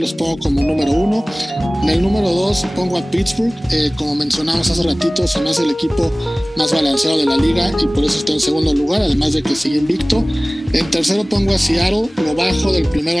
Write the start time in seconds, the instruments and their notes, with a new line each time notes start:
Already playing: trombone A#2, tine electric piano D#3 F#3 A#3 D#4 F#4, vibraphone C#5
0.11 closed hi-hat
0.24 closed hi-hat
0.45 upright bass A#1, kick, closed hi-hat
0.57 upright bass F#1, trombone B2, vibraphone D#5, kick, closed hi-hat
0.78 trombone C#3, vibraphone F5, closed hi-hat
0.91 trombone D#3, vibraphone F#5, kick, closed hi-hat
1.13 closed hi-hat
1.26 snare, closed hi-hat
1.47 trombone C#3, vibraphone F5, closed hi-hat
1.57 upright bass C#2, tine electric piano C#3 F#3 G#3, closed hi-hat
1.61 trombone C#3, tine electric piano B3 F4, vibraphone G#5
1.71 tine electric piano F#4
1.82 trombone C#3, vibraphone F#5, closed hi-hat
1.94 kick, closed hi-hat
2.16 closed hi-hat
2.27 closed hi-hat
2.50 kick, closed hi-hat
2.63 snare, closed hi-hat
2.84 closed hi-hat
2.97 closed hi-hat
3.18 kick, closed hi-hat
3.31 closed hi-hat
3.51 closed hi-hat
3.64 upright bass B1, kick, closed hi-hat
3.86 closed hi-hat
3.99 closed hi-hat
4.20 closed hi-hat
4.33 snare, closed hi-hat
4.54 upright bass A#1, snare, closed hi-hat
4.66 upright bass D#2, tine electric piano F#3 C#4 F4, kick, closed hi-hat
4.88 closed hi-hat
5.00 tine electric piano D#5, closed hi-hat
5.22 kick, closed hi-hat
5.34 tine electric piano C#5, snare, closed hi-hat
5.56 tine electric piano A#4, closed hi-hat
5.69 closed hi-hat
5.90 upright bass C#2, tine electric piano G#4, kick, closed hi-hat
6.03 upright bass A#1, kick, closed hi-hat
6.23 tine electric piano A#4, closed hi-hat
6.36 kick, closed hi-hat
6.58 tine electric piano B4, closed hi-hat
6.72 tine electric piano C#5, snare, closed hi-hat
6.93 tine electric piano G#4, closed hi-hat
7.05 closed hi-hat
7.27 tine electric piano A#4, closed hi-hat
7.39 upright bass F#1, tine electric piano G#3 A#3 E4, kick, closed hi-hat
7.61 closed hi-hat
7.72 tine electric piano G#4, closed hi-hat
7.95 kick, closed hi-hat
8.07 snare, closed hi-hat
8.30 closed hi-hat
8.42 tine electric piano F#4, closed hi-hat
8.63 kick, closed hi-hat
8.76 closed hi-hat
8.97 kick, closed hi-hat
9.10 upright bass E1, kick, closed hi-hat
9.32 closed hi-hat
9.45 tine electric piano E4, snare, closed hi-hat
9.66 tine electric piano D#4, closed hi-hat
9.78 closed hi-hat
9.99 upright bass F#1, tine electric piano C#4, closed hi-hat
10.12 upright bass B1, tine electric piano A#3 C#4 D#4, kick, closed hi-hat
10.34 closed hi-hat
10.45 closed hi-hat
10.67 kick, closed hi-hat
10.80 snare, closed hi-hat
11.02 closed hi-hat
11.15 closed hi-hat
11.35 upright bass A#1, kick, closed hi-hat
11.48 upright bass F#1, kick, closed hi-hat
11.69 closed hi-hat
11.82 kick, closed hi-hat
12.04 closed hi-hat
12.17 tine electric piano B4, snare, closed hi-hat
12.38 tine electric piano A#4, closed hi-hat
12.50 upright bass C#2, tine electric piano F#3 B3 D#4, closed hi-hat
12.63 tine electric piano G#4
12.73 closed hi-hat
12.84 tine electric piano B4, kick, closed hi-hat